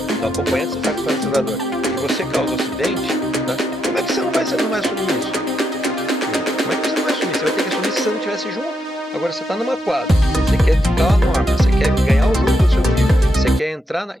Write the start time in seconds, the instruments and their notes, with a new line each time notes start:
Already playing: ambient pad C4 F4 A4, riser
0.09 synth arpeggio sound A3, supersaw synth F4, snare, tambourine
0.22 detuned saw bass F1, synth arpeggio sound F4, tambourine
0.34 detuned saw bass F1, synth arpeggio sound C5, closed hi-hat
0.47 detuned saw bass F1, synth arpeggio sound A3, snare, tambourine
0.59 synth arpeggio sound F4, tambourine
0.72 detuned saw bass F1, synth arpeggio sound C5, tambourine
0.84 detuned saw bass D#1, synth arpeggio sound A3, supersaw synth G4, snare, closed hi-hat
0.97 detuned saw bass F1, synth arpeggio sound F4, tambourine
1.09 synth arpeggio sound C5, snare, tambourine
1.22 detuned saw bass F1, synth arpeggio sound A3, closed hi-hat, tambourine
1.34 detuned saw bass F1, synth arpeggio sound A3, closed hi-hat
1.47 detuned saw bass F1, synth arpeggio sound A3, tambourine
1.59 supersaw synth G4, synth arpeggio sound A5, tambourine
1.72 detuned saw bass F1, synth arpeggio sound F4, tambourine
1.84 detuned saw bass F1, synth arpeggio sound F4, snare, closed hi-hat
1.97 detuned saw bass F1, synth arpeggio sound C5, tambourine
2.09 synth arpeggio sound C4, supersaw synth D#4, ambient pad G4 D5 D#5, snare, tambourine
2.22 detuned saw bass C2, synth arpeggio sound G4, tambourine
2.34 detuned saw bass C2, synth arpeggio sound D#5, snare, closed hi-hat
2.47 detuned saw bass C2, synth arpeggio sound C4, tambourine
2.59 synth arpeggio sound G4, snare, tambourine
2.72 detuned saw bass C2, synth arpeggio sound D#5, tambourine
2.84 detuned saw bass A#1, synth arpeggio sound C4, supersaw synth F4, snare, closed hi-hat
2.96 detuned saw bass C2, synth arpeggio sound G4, tambourine
3.09 synth arpeggio sound C4, supersaw synth D#4, snare, tambourine
3.22 detuned saw bass C2, synth arpeggio sound G4, tambourine
3.34 detuned saw bass C2, synth arpeggio sound D#5, snare, closed hi-hat
3.47 detuned saw bass C2, synth arpeggio sound C4, tambourine
3.59 synth arpeggio sound G4, snare, tambourine
3.72 detuned saw bass C2, synth arpeggio sound D#5, tambourine
3.84 detuned saw bass C2, synth arpeggio sound C4, supersaw synth F4, snare, closed hi-hat
3.97 detuned saw bass C2, synth arpeggio sound G4, tambourine
4.09 synth arpeggio sound C4, supersaw synth D#4, snare, tambourine
4.22 detuned saw bass C2, synth arpeggio sound G4, tambourine
4.34 detuned saw bass C2, synth arpeggio sound D#5, snare, closed hi-hat
4.47 detuned saw bass C2, synth arpeggio sound C4, tambourine
4.59 synth arpeggio sound G4, snare, tambourine
4.72 detuned saw bass C2, synth arpeggio sound D#5, tambourine
4.84 detuned saw bass A#1, synth arpeggio sound C4, supersaw synth F4, snare, closed hi-hat
4.97 detuned saw bass C2, synth arpeggio sound G4, tambourine
5.09 synth arpeggio sound C4, supersaw synth D#4, snare, tambourine
5.22 detuned saw bass C2, synth arpeggio sound G4, closed hi-hat, tambourine
5.34 detuned saw bass C2, synth arpeggio sound D#5, snare, closed hi-hat
5.47 detuned saw bass C2, synth arpeggio sound C4, tambourine
5.59 synth arpeggio sound G4, snare, tambourine
5.72 detuned saw bass C2, synth arpeggio sound D#5, tambourine
5.84 detuned saw bass C2, synth arpeggio sound C4, supersaw synth F4, snare, closed hi-hat
5.97 detuned saw bass C2, synth arpeggio sound G4, tambourine
6.09 synth arpeggio sound C4, ambient pad C4 F4 A4, supersaw synth D#4, snare, tambourine
6.22 detuned saw bass F1, synth arpeggio sound G4, snare, tambourine
6.34 detuned saw bass F1, synth arpeggio sound D#5, snare, closed hi-hat
6.47 detuned saw bass F1, synth arpeggio sound C4, snare, tambourine
6.59 synth arpeggio sound C4, supersaw synth D#4, snare, tambourine
6.72 detuned saw bass F1, synth arpeggio sound G4, snare, tambourine
6.84 detuned saw bass D#1, synth arpeggio sound D#5, snare, closed hi-hat
6.97 detuned saw bass F1, synth arpeggio sound C4, snare, tambourine
7.09 synth arpeggio sound C4, supersaw synth D#4, snare, tambourine
7.22 detuned saw bass F1, synth arpeggio sound G4, snare, tambourine
7.34 detuned saw bass F1, synth arpeggio sound D#5, snare, closed hi-hat
7.47 detuned saw bass F1, synth arpeggio sound C4, snare, tambourine
7.59 synth arpeggio sound C4, supersaw synth D#4, snare, tambourine
7.72 detuned saw bass F1, synth arpeggio sound G4, snare, tambourine
7.84 detuned saw bass F1, synth arpeggio sound D#5, snare, closed hi-hat
7.97 detuned saw bass F1, synth arpeggio sound C4, snare, tambourine
8.09 supersaw synth D#4
8.34 supersaw synth D#4
8.59 supersaw synth D#4
8.84 supersaw synth D#4
9.09 supersaw synth D#4
9.34 supersaw synth D#4
9.59 supersaw synth D#4
9.85 supersaw synth D#4
10.09 synth pluck D#3, synth arpeggio sound C4 C5, ambient pad C4 G4 D5 D#5, supersaw synth D#4, kick, crash, tambourine, impact
10.22 detuned saw bass C2, synth arpeggio sound G4 G5, tambourine
10.34 detuned saw bass C2, synth arpeggio sound D#5 D#6, cross-stick, closed hi-hat
10.47 detuned saw bass C2, synth arpeggio sound C4 C5, tambourine
10.59 synth arpeggio sound G4 G5, kick, cross-stick, tambourine
10.72 detuned saw bass C2, synth arpeggio sound D#5 D#6, tambourine
10.85 detuned saw bass A#1, synth pluck F3, synth arpeggio sound C4 C5, supersaw synth F4, closed hi-hat
10.97 detuned saw bass C2, synth arpeggio sound G4 G5, cross-stick, tambourine
11.09 synth arpeggio sound D#5 D#6, kick, tambourine
11.22 detuned saw bass C2, synth arpeggio sound C4 C5, cross-stick, tambourine
11.34 detuned saw bass C2, synth arpeggio sound G4 G5, closed hi-hat
11.47 detuned saw bass C2, synth arpeggio sound D#5 D#6, tambourine
11.59 synth pluck G3, synth arpeggio sound C4 C5, supersaw synth G4, kick, cross-stick, tambourine
11.72 detuned saw bass C2, synth arpeggio sound G4 G5, tambourine
11.84 detuned saw bass C2, synth arpeggio sound D#5 D#6, cross-stick, closed hi-hat
11.97 detuned saw bass C2, synth arpeggio sound C4 C5, tambourine
12.09 synth pluck A3, synth arpeggio sound G4 G5, supersaw synth A4, kick, tambourine
12.22 detuned saw bass C2, synth arpeggio sound D#5 D#6, cross-stick, tambourine
12.34 detuned saw bass C2, synth arpeggio sound C4 C5, closed hi-hat
12.47 detuned saw bass C2, synth arpeggio sound G4 G5, cross-stick, tambourine
12.59 synth arpeggio sound D#5 D#6, kick, tambourine
12.72 detuned saw bass C2, synth arpeggio sound C4 C5, tambourine
12.84 detuned saw bass A#1, synth pluck A3, synth arpeggio sound G4 G5, supersaw synth A4, cross-stick, closed hi-hat
12.97 detuned saw bass C2, synth arpeggio sound D#5 D#6, tambourine
13.09 synth arpeggio sound C4 C5, kick, cross-stick, tambourine
13.22 detuned saw bass C2, synth arpeggio sound G4 G5, closed hi-hat, tambourine
13.34 detuned saw bass C2, synth arpeggio sound D#5 D#6, closed hi-hat
13.47 detuned saw bass C2, synth arpeggio sound C4 C5, cross-stick, tambourine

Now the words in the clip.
no acompanhante você tá com o pé no acelerador, e você causa o acidente, tá? Como é que você não vai, não vai assumir isso? É. Como é que você não vai assumir? Você vai ter que assumir se você não estivesse junto. Agora, você está numa quadra, você quer ditar a norma, você quer ganhar o jogo pelo seu filho, você quer entrar na.